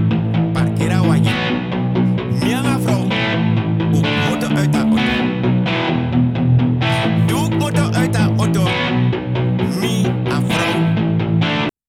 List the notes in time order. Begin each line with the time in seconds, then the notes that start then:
0.11 A2 E3
0.34 A2 E3
0.57 A2 E3
0.81 A2 E3
1.04 A2 E3
1.27 B2 F#3 B3
1.50 B2 F#3
1.72 B2 F#3
1.95 B2 F#3
2.18 B2 F#3
2.42 B2 F#3
2.64 B2 F#3
2.88 B2 F#3
3.11 A2 E3 A3
3.34 A2 E3
3.57 A2 E3
3.80 A2 E3
4.03 D3 A3 D4
4.27 D3 A3
4.50 D3 A3
4.74 D3 A3
4.97 B2 F#3 B3
5.20 B2 F#3
5.43 B2 F#3
5.66 E2 B2 E3
5.89 E2 B2
6.13 E2 B2
6.35 E2 B2
6.59 E2 B2
6.81 A2 E3 A3
7.04 A2 E3
7.28 A2 E3
7.52 A2 E3
7.74 A2 E3
7.97 A2 E3
8.20 A2 E3
8.43 A2 E3
8.66 B2 F#3 B3
8.88 B2 F#3
9.13 B2 F#3
9.35 B2 F#3
9.59 B2 F#3
9.82 B2 F#3
10.05 B2 F#3
10.27 B2 F#3
10.50 A2 E3 A3
10.73 A2 E3
10.97 A2 E3
11.20 A2 E3
11.42 D3 A3 D4
11.66 D3 A3